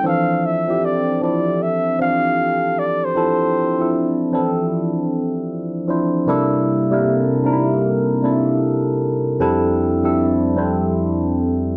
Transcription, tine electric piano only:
0.03 E3 F3 C4 D4 A4
0.68 F3 C4 D4 E4 G4
1.21 F3 C4 D4 E4 A4
1.99 E3 F3 C4 D4 G4
2.08 A4
3.15 F3 C4 D4 E4 A4
3.79 F3 C4 D4 E4 A4
4.32 E3 C4 D4 E4 A4
4.38 F3
5.88 F3 C4 D4 E4 C5
6.27 C3 G3 A#3 D4 E4 A4
6.91 C3 G3 A#3 D4 E4 A#4
7.44 C3 G3 A#3 D4 D#4 A#4
7.52 E4
8.22 C3 G3 A#3 D4 E4 A4
9.39 F2 G3 C4 D4 E4 A4
10.03 F2 G3 C4 D4 E4 A4
10.56 F2 G3 C4 D4 E4 C5

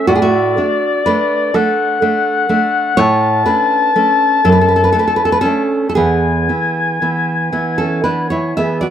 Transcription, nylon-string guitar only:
0.07 A2 F#4
0.15 G#4
0.22 A3 F#4
0.57 A3 D4
1.06 A3 D4 B4
1.54 A3 D4 A4
2.02 A3 D4
2.49 A3 D4
2.97 A2 E4 C#5
3.46 A3 C#4 D4 B4
3.96 A3 C#4
4.45 F#2 A4
4.52 B4
4.61 A4
4.68 B4
4.76 A4
4.84 B4
4.92 A3 D4 A4
4.99 B4
5.08 A4
5.16 B4
5.25 A4
5.32 B4
5.41 C#4 A4
5.45 A3 D4
5.89 A4
5.95 E2 B3 G#4
6.49 E3 B3
7.02 E3 B3
7.52 E3 B3
7.78 C#4 A4
8.04 E3 B3 D4 B4
8.30 E4 C#5
8.57 E3 B3 G#4 E5
8.81 F#4 D5

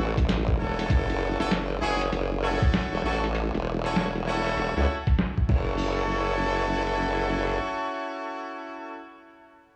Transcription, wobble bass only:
0.00 A1
0.60 E1
0.90 F#1
1.40 F#1
1.82 F#1
2.12 F#1
2.93 E1
3.04 A1
3.54 E1
3.96 E1
4.57 E1
4.77 C#2
5.49 F#1

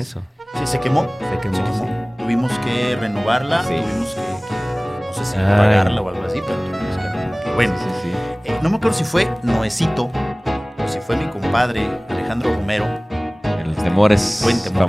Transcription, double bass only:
0.54 B1
0.88 F#1
1.21 B1
1.53 A#1
1.86 A#1
2.19 A#1
2.50 G#1
2.83 G#1
3.16 G#1
3.49 F#1
3.83 C#2
4.16 F#1
4.50 B1
4.83 F#1
5.17 B1
5.49 E2
5.82 B1
6.15 E2
6.47 F#1
6.81 C#2
7.13 F#1
7.46 B1
7.79 F#1
8.13 B1
8.47 B1
8.82 F#1
9.16 B1
9.49 C2
9.82 C2
10.13 C2
10.46 C#2
10.79 G#1
11.12 C#2
11.44 F#1
11.77 C#2
12.10 F#1
12.27 C#2
12.45 D#2
12.78 A#1
13.12 D#2
13.45 G#1
13.77 D#2
14.10 G#1
14.41 F#1
14.75 C#2

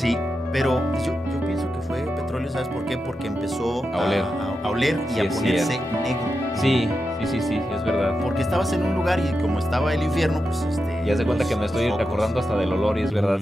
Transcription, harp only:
Already playing: G4 B4 C#5 D5 E5
0.13 D5
0.45 C#5
0.61 E5
0.76 C#5
1.09 B4
1.25 E5
1.41 G4
1.74 C#5
1.90 E5
2.07 D5
2.39 C#5
2.54 E5
2.71 C#5
3.04 B4
3.20 E5
3.37 G4
3.68 C#5
3.84 E5
4.00 D5
4.32 C#5
4.48 E5
4.65 C#5
4.97 B4
5.14 E5
5.30 G4
5.62 C#5
5.78 E5
5.93 D5
6.26 C#5
6.42 E5
6.58 C#5
6.91 B4
7.06 E5
7.23 G4
7.54 C#5
7.71 E5
7.88 D5
8.19 C#5
8.35 E5
8.52 C#5
8.84 B4
9.00 E5
9.16 G4
9.49 C#5
9.65 E5
9.80 D5
10.13 C#5
10.29 E5
10.45 C#5
10.77 B4
10.93 E5
11.09 G4
11.42 C#5
11.58 E5
11.74 D5
12.06 C#5
12.23 E5
12.39 C#5
12.71 B4
12.88 E5
13.03 G4

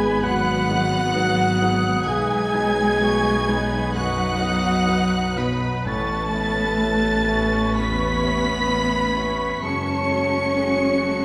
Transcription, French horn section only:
Already playing: G#4
0.22 F#4
2.08 G#4
3.94 F#4
5.37 B3
5.87 A4
7.76 B4
9.64 C#5

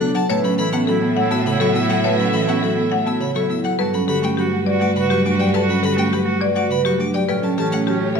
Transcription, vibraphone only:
0.00 D4
0.15 A4
0.29 B4
0.43 C#4
0.57 A4
0.72 C#4
0.87 F#4
1.02 A4
1.16 C#5
1.31 F#4
1.46 C#5
1.60 F#4
1.75 E4
1.90 A4
2.04 B4
2.19 C#4
2.33 A4
2.48 C#4
2.62 F#4
2.77 A4
2.92 C#5
3.06 F#4
3.21 C#5
3.35 F#4
3.50 E4
3.64 A4
3.79 A4
3.94 C#4
4.08 G4
4.23 C#4
4.38 F#4
4.52 G4
4.67 B4
4.81 F#4
4.96 B4
5.11 F#4
5.25 D4
5.40 G4
5.54 A4
5.69 C#4
5.83 G4
5.98 C#4
6.12 F#4
6.27 G4
6.42 B4
6.56 F#4
6.70 B4
6.85 F#4
6.99 D4
7.13 G4
7.28 A4
7.43 C#4
7.58 G4
7.72 C#4
7.87 F#4
8.01 G4
8.15 B4

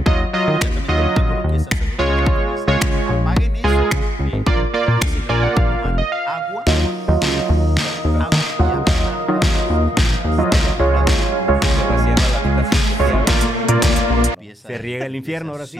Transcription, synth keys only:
0.06 F#3 F4 D#5
0.33 F#3 F4 D#5
0.88 F#3 F4 D#5
1.99 G#3 F4 C#5
2.68 G#3 F4 C#5
3.64 G#3 F4 G#4
4.46 A#3 F4 D5
4.74 A#3 F4 D5
5.29 A#3 F4 D5 G#5
5.43 F#5
5.57 F5
5.98 D#5
6.12 F5
6.66 F#3 F4 D#5
7.08 F#3 F4 D#5
8.59 F#3 F4 F#5
8.87 F#3 F4 D#5
9.28 F#3 F4 D#5
10.38 F#3 F4 D#5
10.79 G#3 F4 C#5
11.48 G#3 F4 C#5
12.99 G#3 F4 C#5
13.27 A#3 F4 D5
13.68 A#3 F4 D5

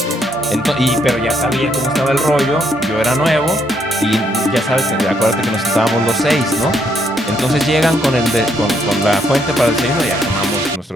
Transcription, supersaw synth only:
Already playing: C5
0.22 D5 F5
0.54 D5 F5
0.87 F4 D5
1.19 D5 F5
1.52 C5 E5
1.85 D5 F5
2.17 C5 E5
2.39 D5 F5
2.72 D5 F5
3.04 C5 E5
3.69 E5 G5
4.02 E5 G5
4.34 G4 E5
4.67 E5 G5
5.00 D5 F5
5.32 E5 G5
5.65 D5 F5
5.87 E5 G5
6.19 D5 F5
6.52 G4 E5
7.17 D5 F5
7.50 D5 F5
7.83 F4 D5
8.04 D5 F5
8.37 D5 F5
8.70 F4 D5
8.91 D5 F5
9.24 D5 F5
9.56 F4 D5
9.78 D5 F5
10.11 D5 F5
10.43 F4 D5
10.65 D5 F5

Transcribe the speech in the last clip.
Sí. Ento- y, pero ya sabía cómo estaba el rollo, yo era nuevo y ya sabes, que, acuérdate que nos sentábamos los seis, ¿no? Entonces llegan con, el de- con, con la fuente para el desayuno, ya tomamos nuestro